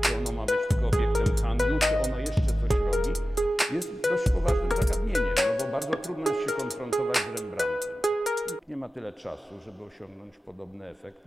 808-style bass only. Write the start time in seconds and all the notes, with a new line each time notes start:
Already playing: G#1
0.71 G#1
0.93 G#1
1.26 G#1
2.37 G#1
2.71 E1
4.26 E1
4.48 E1
4.82 E1